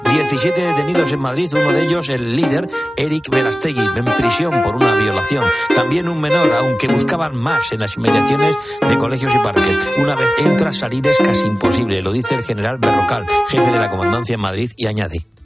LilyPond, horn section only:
\new Staff \with { instrumentName = "Horn section" } { \time 4/4 \key ees \mixolydian \tempo 4 = 101 aes'8 c''8 aes'8 c''16 r8. c''8. r8. | r8 bes'16 r8. g'8 r16 g'16 r16 g'16 f'16 r16 f'16 r16 | g'8 c''8 bes'8 c''16 r8. c''8. r8. | r8 bes'16 r8. aes'8 aes'16 r8 bes'16 r8 aes'16 r16 |
g'8 c''8 bes'8 c''16 r8. c''8. r8. | r8 bes'16 r8. aes'8 r16 aes'16 r16 aes'16 f'16 r16 f'16 r16 | }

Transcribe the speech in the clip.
17 detenidos en Madrid, uno de ellos el líder, Eric Velastegui, en prisión por una violación. También un menor, aunque buscaban más en las inmediaciones de colegios y parques. Una vez entra, salir es casi imposible, lo dice el general Berrocal, jefe de la comandancia en Madrid, y añade